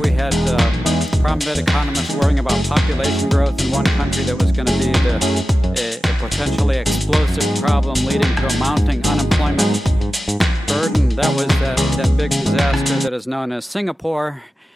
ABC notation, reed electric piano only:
X:1
M:4/4
L:1/16
Q:"Swing 16ths" 1/4=110
K:G#phr
V:1 name="Reed electric piano"
[E,G,B,DG]2 [E,G,B,DG]4 [E,G,B,DG] z8 [E,G,B,DG] | z2 [F,A,CEG] z3 [F,A,CEG]4- [F,A,CEG] [F,A,CEG]4- [F,A,CEG]- | [F,A,CEG]2 [F,A,CEG]4 [F,A,CEG] z8 [F,A,CEG] | z2 [F,G,B,DG] z3 [F,G,B,DG]4- [F,G,B,DG] [F,G,B,DG]4- [F,G,B,DG]- |
[F,G,B,DG]2 [F,G,B,DG]4 [F,G,B,DG] z8 [F,G,B,DG] | z2 [E,G,B,CG] z3 [E,G,B,CG]4- [E,G,B,CG] [E,G,B,CG]4- [E,G,B,CG] |]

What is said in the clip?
We had uh, prominent economists worrying about population growth in one country that was going to be the a, a, potentially explosive problem leading to a mounting unemployment burden. That was that, that big disaster that is known as Singapore,